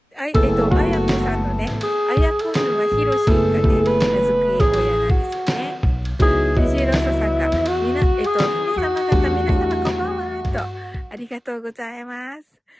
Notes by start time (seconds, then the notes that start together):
0.34 F#1 A3 B3 E4 G#4 A4, kick, ride
0.70 A3 B3 E4 F#4 G#4, kick
0.78 A4
0.93 ride
1.08 snare, hi-hat pedal, ride
1.67 A1, snare, ride
1.81 G#4, ride
2.17 kick
2.39 A4, ride
2.54 G#4, snare, hi-hat pedal, ride
2.91 A1
3.12 ride
3.27 F#1 A3 B3 E4 G#4 A4, kick, ride
3.63 A3 B3 E4 G4, kick
3.72 G#4
3.86 B4, ride
4.01 snare, hi-hat pedal, ride
4.60 A1 G#4, kick, snare, ride
4.74 ride
5.10 F#4, kick
5.32 ride
5.47 snare, hi-hat pedal, ride
5.83 B1, kick
6.05 ride
6.19 C#2 F#3 B3 D#4 E4 G#4, kick, ride
6.55 F#3 B3 E4 F#4 D#5, kick
6.78 ride
6.92 snare, hi-hat pedal, ride
7.52 E2, snare, ride
7.66 F#4, ride
8.02 kick
8.24 G#4, ride
8.39 snare, hi-hat pedal, ride
8.76 E2 F#4
8.97 ride
9.11 E2 G3 A3 D4 F#4, kick, ride
9.48 F#3 A3 D4 E4, kick
9.54 G3
9.71 ride
9.85 snare, hi-hat pedal, ride
10.45 G2, kick, snare, ride
10.58 ride
10.94 kick
11.17 snare, ride
11.31 hi-hat pedal, ride
11.69 D2, snare
11.90 snare, ride